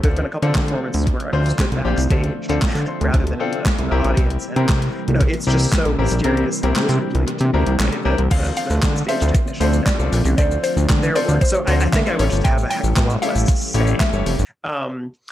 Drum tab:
CC |----------------|----------------|----------------|----------------|
HH |xx-xxx-xxx-xxx-x|xx-xxx-xxx-xxx-x|xx-xxx-xxx-xxx-x|xx-xxx-xxx-xxx-x|
SH |----------------|----------------|----------------|----------------|
CP |----x-------x---|----x-------x---|----x-------x---|----x-------x---|
SD |----o-------o---|----o-------o---|----o-------o---|----o-------o---|
BD |o---o---o---o---|o---o---o---o---|o---o---o---o---|----------------|

CC |x---------------|----------------|----------------|
HH |x-o-x-o-x-o-x-o-|x-o-x-o-x-o-x-o-|x-o-x-o-x-o-x-o-|
SH |xxxxxxxxxxxxxxxx|xxxxxxxxxxxxxxxx|xxxxxxxxxxxxxxxx|
CP |----x-------x---|----x-------x---|----x-------x---|
SD |----o-------o---|----o-------o---|----o-------o---|
BD |o---o---o---o---|o---o---o---o---|o---o---o---o---|